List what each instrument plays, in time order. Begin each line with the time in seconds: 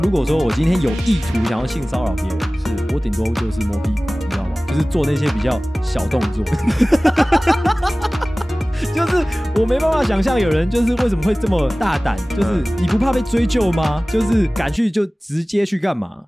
Already playing: analog synth pad D#4 A#4 F5 A#5
0.03 synth arpeggio sound A#3 A#4, kick, closed hi-hat, noise sweep, percussion blips
0.16 analog synth bass G#1, synth bell C#4, analog synth lead C#4, closed hi-hat
0.27 analog synth bass G#1, synth stab A#2 F3 A#3, synth arpeggio sound C#4 C#5, open hi-hat, claves
0.40 analog synth bass G#1, synth arpeggio sound F4 F5, closed hi-hat
0.51 analog synth lead A#3, kick, clap, closed hi-hat
0.63 analog synth bass A#1, synth arpeggio sound C#4 C#5, closed hi-hat, claves
0.75 analog synth bass A#1, synth arpeggio sound A#3 A#4, open hi-hat, percussion blips
0.87 analog synth bass A#1, synth stab A#2 F3 A#3, analog synth lead A#3, synth arpeggio sound A#3 A#4, closed hi-hat
0.99 synth arpeggio sound A#4 A#5, kick, closed hi-hat, claves
1.11 analog synth bass D#2, synth arpeggio sound A#3 A#4, closed hi-hat
1.22 analog synth bass D#2, synth stab A#2 F3 A#3, analog synth lead G#3, synth arpeggio sound A#3 A#4, open hi-hat
1.35 analog synth bass D#2, synth arpeggio sound F4 F5, closed hi-hat, claves
1.46 synth arpeggio sound F4 F5, clap, closed hi-hat, percussion blips
1.59 analog synth bass G#1, synth stab A#2 F3 A#3, clap
1.70 analog synth bass G#1, synth arpeggio sound A#3 A#4, open hi-hat, claves
1.82 analog synth bass G#1, closed hi-hat
1.94 synth bell D#4, synth arpeggio sound D#4 D#5, analog synth lead D#4, analog synth pad A#4 A#5, kick, closed hi-hat, percussion blips
2.06 analog synth bass D#2, synth arpeggio sound A#4 A#5, closed hi-hat
2.18 analog synth bass D#2, synth stab D#3 A#3 D#4, synth arpeggio sound D#4 D#5, open hi-hat, claves
2.30 analog synth bass D#2, synth arpeggio sound C#4 C#5, analog synth lead D#4, synth bell D#4, closed hi-hat
2.42 synth arpeggio sound F#4 F#5, kick, clap, closed hi-hat
2.54 analog synth bass D#2, synth arpeggio sound D#5 D#6, claves
2.65 analog synth bass D#2, synth bell F4, analog synth lead F4, synth arpeggio sound A#4 A#5, open hi-hat, percussion blips
2.78 analog synth bass D#2, synth stab D#3 A#3 D#4, synth arpeggio sound A#4 A#5, closed hi-hat
2.89 synth arpeggio sound A#4 A#5, kick, closed hi-hat, claves
3.02 analog synth bass D#1
3.13 analog synth bass D#2, synth arpeggio sound D#4 D#5, open hi-hat
3.25 analog synth bass D#2, closed hi-hat, claves
3.37 kick, clap, closed hi-hat, percussion blips
3.49 analog synth bass D#2, analog synth lead D#4, synth bell D#4
3.61 analog synth bass D#2, synth arpeggio sound A#4 A#5, open hi-hat, claves
3.73 analog synth bass D#2, analog synth lead C#4, synth bell C#4, closed hi-hat
3.84 synth arpeggio sound D#4 D#5, kick, closed hi-hat
3.97 analog synth bass C#2, analog synth lead C#4, synth bell C#4, closed hi-hat, claves
4.08 analog synth bass C#2, synth stab D#3 A#3 D#4, synth arpeggio sound F#4 F#5, open hi-hat, percussion blips
4.21 analog synth bass C#2, synth arpeggio sound A#4 A#5, closed hi-hat
4.32 analog synth lead A#3, kick, clap, closed hi-hat, claves
4.44 analog synth bass D#2, synth arpeggio sound F#4 F#5
4.56 analog synth bass D#2, synth arpeggio sound F4 F5, open hi-hat
4.68 analog synth bass D#2, synth stab D#3 A#3 D#4, analog synth lead C#4, synth bell C#4, synth arpeggio sound F4 F5, closed hi-hat, claves
4.80 synth arpeggio sound D#5 D#6, kick, closed hi-hat, percussion blips
4.92 analog synth bass G#2, synth arpeggio sound D#4 D#5
5.03 analog synth bass G#2, analog synth lead D#4, synth bell D#4, synth arpeggio sound F4 F5, open hi-hat, claves
5.16 analog synth bass G#2, synth arpeggio sound A#4 A#5, closed hi-hat
5.27 synth arpeggio sound A#4 A#5, kick, clap, closed hi-hat
5.40 analog synth bass C#2, clap, claves
5.51 analog synth bass C#2, synth arpeggio sound F4 F5, open hi-hat, percussion blips
5.63 analog synth bass C#2, closed hi-hat
5.75 synth arpeggio sound D#4 D#5, analog synth lead F#4, synth bell F#4, kick, closed hi-hat, claves
5.87 analog synth bass D#2, synth arpeggio sound A#4 A#5, closed hi-hat
5.99 analog synth bass D#2, synth stab D#3 A#3 D#4, synth arpeggio sound D#4 D#5, open hi-hat
6.11 analog synth bass D#2, synth arpeggio sound C#4 C#5, analog synth lead F#4, synth bell F#4, closed hi-hat, claves
6.23 synth arpeggio sound F#4 F#5, kick, clap, closed hi-hat, percussion blips
6.35 analog synth bass D#2, synth arpeggio sound D#5 D#6
6.46 analog synth bass D#2, analog synth lead G#4, synth bell G#4, synth arpeggio sound A#4 A#5, open hi-hat, claves
6.59 analog synth bass D#2, synth arpeggio sound A#4 A#5, closed hi-hat
6.70 synth arpeggio sound A#4 A#5, kick, closed hi-hat
6.83 analog synth bass D#1, claves
6.94 analog synth bass D#2, synth arpeggio sound D#4 D#5, open hi-hat, percussion blips
7.06 analog synth bass D#2, closed hi-hat
7.18 kick, clap, closed hi-hat, claves
7.30 analog synth bass D#2, analog synth lead F#4, synth bell F#4
7.42 analog synth bass D#2, synth arpeggio sound A#4 A#5, open hi-hat
7.54 analog synth bass D#2, synth bell F4, analog synth lead F4, closed hi-hat, claves
7.65 synth arpeggio sound D#4 D#5, kick, closed hi-hat, percussion blips
7.78 analog synth bass C#2, analog synth lead F4, synth bell F4, closed hi-hat
7.89 analog synth bass C#2, synth stab D#3 A#3 D#4, synth arpeggio sound F#4 F#5, open hi-hat, claves
8.02 analog synth bass C#2, synth arpeggio sound A#4 A#5, closed hi-hat
8.13 analog synth lead D#4, synth bell D#4, kick, clap, closed hi-hat
8.25 analog synth bass D#2, synth arpeggio sound F#4 F#5, claves
8.37 analog synth bass D#2, synth arpeggio sound F4 F5, open hi-hat, percussion blips
8.49 analog synth bass D#2, synth stab D#3 A#3 D#4, synth arpeggio sound F4 F5, synth bell F#4, analog synth lead F#4, closed hi-hat
8.61 synth arpeggio sound D#5 D#6, kick, closed hi-hat, claves
8.73 analog synth bass G#2, synth arpeggio sound D#4 D#5
8.84 analog synth bass G#2, synth bell G#4, analog synth lead G#4, synth arpeggio sound D#5 D#6, open hi-hat
8.97 analog synth bass G#2, synth arpeggio sound D#4 D#5, closed hi-hat, claves
9.08 synth arpeggio sound D#4 D#5, kick, clap, closed hi-hat, percussion blips
9.21 analog synth bass C#2, synth stab D#3 A#3 D#4, synth arpeggio sound D#5 D#6, clap
9.32 analog synth bass C#2, synth arpeggio sound F4 F5, open hi-hat, claves
9.45 analog synth bass C#2, synth arpeggio sound D#4 D#5, closed hi-hat
9.56 synth arpeggio sound A#3 A#4, analog synth pad D#4 F5 A#5, synth bell F4, analog synth lead F4, kick, closed hi-hat, percussion blips
9.68 analog synth bass A#1, synth arpeggio sound F4 F5, closed hi-hat
9.80 analog synth bass A#1, synth stab A#2 F3 A#3, synth arpeggio sound A#3 A#4, open hi-hat, claves
9.92 analog synth bass A#1, synth arpeggio sound G#3 G#4, synth bell F4, analog synth lead F4, closed hi-hat
10.04 synth arpeggio sound C#4 C#5, kick, clap, closed hi-hat
10.16 analog synth bass A#1, synth arpeggio sound A#4 A#5, claves
10.27 analog synth bass A#1, synth arpeggio sound F4 F5, analog synth lead F4, synth bell F4, open hi-hat, percussion blips
10.40 analog synth bass A#1, synth stab A#2 F3 A#3, synth arpeggio sound F4 F5, closed hi-hat
10.51 synth arpeggio sound F4 F5, kick, closed hi-hat, claves
10.64 analog synth bass A#2
10.75 analog synth bass A#1, synth arpeggio sound A#3 A#4, open hi-hat
10.87 analog synth bass A#1, closed hi-hat, claves
10.99 kick, clap, closed hi-hat, percussion blips
11.11 analog synth bass A#1, synth bell F4, analog synth lead F4
11.22 analog synth bass A#1, synth arpeggio sound F4 F5, open hi-hat, claves
11.35 analog synth bass A#1, analog synth lead D#4, synth bell D#4, closed hi-hat
11.46 synth arpeggio sound A#3 A#4, kick, closed hi-hat
11.59 analog synth bass G#1, synth bell D#4, analog synth lead D#4, closed hi-hat, claves
11.70 analog synth bass G#1, synth stab A#2 F3 A#3, synth arpeggio sound C#4 C#5, open hi-hat, percussion blips
11.83 analog synth bass G#1, synth arpeggio sound F4 F5, closed hi-hat
11.94 synth bell C#4, analog synth lead C#4, kick, clap, closed hi-hat, claves
12.06 analog synth bass A#1, synth arpeggio sound C#4 C#5
12.18 analog synth bass A#1, synth arpeggio sound A#3 A#4, open hi-hat
12.30 analog synth bass A#1, synth stab A#2 F3 A#3, synth arpeggio sound A#3 A#4, analog synth lead D#4, synth bell D#4, closed hi-hat, claves
12.42 synth arpeggio sound A#4 A#5, kick, closed hi-hat, percussion blips
12.54 analog synth bass D#2, synth arpeggio sound A#3 A#4
12.65 analog synth bass D#2, synth arpeggio sound A#3 A#4, analog synth lead F4, synth bell F4, open hi-hat, claves
12.78 analog synth bass D#2, synth arpeggio sound F4 F5, closed hi-hat
12.89 synth arpeggio sound F4 F5, kick, clap, closed hi-hat
13.02 analog synth bass G#1, clap, claves
13.13 analog synth bass G#1, synth arpeggio sound A#3 A#4, open hi-hat, percussion blips
13.25 analog synth bass G#1, closed hi-hat
13.37 synth arpeggio sound A#3 A#4, analog synth lead D#4, synth bell D#4, analog synth pad D#5, kick, closed hi-hat, claves
13.49 analog synth bass A#1, synth arpeggio sound F4 F5, closed hi-hat
13.61 analog synth bass A#1, synth stab A#2 F3 A#3, synth arpeggio sound A#3 A#4, open hi-hat
13.73 analog synth bass A#1, synth arpeggio sound G#3 G#4, analog synth lead D#4, synth bell D#4, closed hi-hat, claves
13.85 synth arpeggio sound C#4 C#5, kick, clap, closed hi-hat, percussion blips
13.97 analog synth bass A#1, synth arpeggio sound A#4 A#5
14.08 analog synth bass A#1, analog synth lead F4, synth arpeggio sound F4 F5, synth bell F4, open hi-hat, claves
14.21 analog synth bass A#1, synth stab A#2 F3 A#3, synth arpeggio sound F4 F5, closed hi-hat
14.32 synth arpeggio sound F4 F5, kick, closed hi-hat
14.45 analog synth bass A#2, claves
14.56 analog synth bass A#1, synth arpeggio sound A#3 A#4, open hi-hat, percussion blips
14.68 analog synth bass A#1, closed hi-hat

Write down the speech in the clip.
如果说我今天有意图想要性骚扰别人，是我顶多就是摸屁股，你知道吗？就是做那些比较小动作。就是我没办法想象有人就是为什么会这么大胆，就是你不怕被追究吗？就是敢去就直接去干嘛？